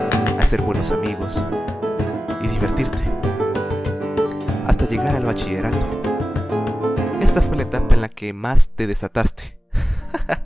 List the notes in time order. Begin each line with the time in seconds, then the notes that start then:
Already playing: A2 D3 G3 B3 G4
0.11 G2 A2 D3 G3 B3 G4, cajon bass, clap
0.26 D3 G3 B3 G4, cajon bass, clap
0.42 muted nylon-string guitar stroke, clap
0.58 D3 G3 B3 G4, cajon bass
0.74 E2 B2 E3 G#3 B3 E4 G#4, cajon bass
0.89 E3 G#3 B3 E4 A4
1.05 E3 G#4, muted nylon-string guitar stroke, cajon slap
1.20 E3 G#3 B3 E4, cajon bass, cajon slap
1.35 E2 B2 E3 G#3 B3 E4, cajon bass, cajon slap
1.51 B2 E3 G#3 B3 E4 G#4
1.67 muted nylon-string guitar stroke, cajon bass, cajon slap
1.82 E3 G#3 B3 E4 A4
1.98 E2 B2 E3 G#3 B3 E4 G#4, cajon bass
2.07 G#4
2.13 E3 G#3 B3 E4 F4
2.28 E3 E4, muted nylon-string guitar stroke, cajon slap
2.45 E3 G#3 B3 E4, cajon bass
2.56 E2 F4
2.60 B2 E3 G#3 B3 E4, cajon bass
2.72 D4
2.76 B2 E3 G#3 B3 E4
2.92 B3, muted nylon-string guitar stroke, cajon bass, cajon slap
3.06 E3 G#3 B3 E4 F4
3.23 G2 A2 D3 G3 B3 G4, cajon bass
3.40 A4
3.54 D3 G3 B3 G4 B4, cajon slap
3.69 D3 G3 B3 G4 A4, cajon bass
3.85 B4, muted nylon-string guitar stroke, cajon bass
4.00 D3 G3 B3 D4 G4
4.16 D3 G3 B3 G4 A4, cajon slap
4.25 G4
4.40 F#4
4.46 G2 A2 D3 G3 B3 E4, cajon bass
4.78 D3 G3 B3 D4 G4, cajon slap
4.93 D3 G3 B3 G4, cajon bass
4.97 F#4
5.09 G4, muted nylon-string guitar stroke, cajon bass
5.24 G2 D3 G3 B3 G4
5.40 D3 G3 B3 D4 G4, cajon slap
5.60 G4
5.71 D3 A3 C4 F4 G#4, cajon bass
5.87 A3 C4 F4
5.91 A4
6.02 D3 F3 A3 C4 F4, cajon slap
6.06 G#4
6.20 E4, cajon bass
6.34 E4, muted nylon-string guitar stroke, cajon bass
6.49 A2 A3 C4 F4 G#4
6.67 cajon slap
6.80 A3 C4 F4 A4
6.95 D3 A3 C4 F4 G#4, cajon bass
7.06 G#4
7.11 A3 C4 F4
7.27 D3 F3 A3 C4 E4, cajon slap
7.44 cajon bass, cajon slap
7.58 C4, muted nylon-string guitar stroke, cajon bass
7.75 A2 A3 C4 D4
7.90 C3, cajon bass, cajon slap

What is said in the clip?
hacer buenos amigos y divertirte. Hasta llegar al bachillerato. Esta fue la etapa en la que más te desataste.